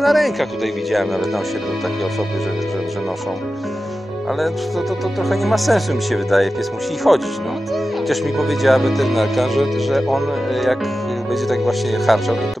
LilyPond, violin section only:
\new Staff \with { instrumentName = "Violin section" } { \time 4/4 \key e \lydian \tempo 4 = 134 <e' dis''>1~ | <e' dis''>2.~ <e' dis''>8 r8 | <fis' b'>1~ | <fis' b'>2.~ <fis' b'>8 r8 |
<e' dis''>1~ | <e' dis''>2.~ <e' dis''>8 r8 | <fis' b'>1 | }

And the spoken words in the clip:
na rękach tutaj widziałem nawet na osiedlu takie osoby, że, że, że noszą. Ale to, to, to trochę nie ma sensu mi się wydaje, pies musi chodzić, no. No tak. Chociaż mi powiedziała weterynarka, że, że on e, jak będzie tak właśnie harczał, to, to